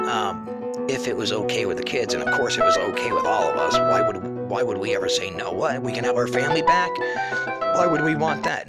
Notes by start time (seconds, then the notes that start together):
Already playing: F#2 A3 A4
0.00 C4 F#4
0.11 A3 C4 F#4
0.29 A2
0.46 B3 C4 A4
0.61 B3 C4 A4
0.77 E2
0.94 B3 C4 A4
1.10 B3 C4 A4
1.25 B2
1.41 B3 D#4 F#4
1.58 B3 D#4 F#4
1.75 F#2
1.90 B3 D#4 F#4
2.07 B3 D#4 F#4 D#5
2.24 B2 F#5
2.41 B3 D#4 A4
2.57 B3 D#4 A4 E5
2.73 F#2 D#5
2.90 B3 D#4 A4 B4
3.06 B3 D#4 A4
3.11 C5
3.22 E3 B4
3.38 E4 F#4 G4 A4
3.54 E4 F#4 G4
3.59 B4
3.71 B2 E5
3.89 E4 F#4 G4
4.05 E4 F#4 G4
4.21 B2
4.35 D#4 F#4 B4
4.52 D#4 F#4 B4
4.68 F#2
4.86 D#4 F#4 B4
5.02 D#4 F#4 B4
5.17 E3
5.34 E4 F#4 G4
5.51 E4 F#4 G4
5.68 B2
5.84 E4 F#4 G4 E5
6.00 E4 F#4 G4 B4
6.15 B2
6.31 E4 F#4 B4 F#5
6.48 E4 F#4 B4 A5
6.65 F#2 B5
6.80 E4 F#4 B4
6.97 E4 F#4 B4 A5
7.14 C3 G5
7.31 E4 G4 C5 F#5
7.46 E4 G4 C5 G5
7.61 G2 E5
7.79 E4 G4 C5
7.95 E4 G4 C5 F#5
8.12 A2
8.28 G4 A4 C5 G5
8.43 G4 A4 B5